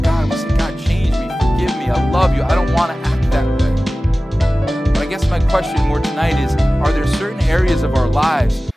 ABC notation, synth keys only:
X:1
M:4/4
L:1/16
Q:"Swing 16ths" 1/4=110
K:G
V:1 name="Synth keys"
[A,B,DE]2 [A,B,DE]6- [A,B,DE] z [A,B,DF]4 [B,DEG]2- | [B,DEG]2 [B,DEG]6 [CEGB]2 [CEGc]6 | [DEAB]2 [DEAd]6- [DEAd] z [DEAB]4 [DEGB]2- | [DEGB]2 [DEGB]6 [CEGB]2 [CEGc]6 |]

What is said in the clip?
God and we say, God, change me, forgive me, I love you. I don't want to act that way. But I guess my question more tonight is are there certain areas of our lives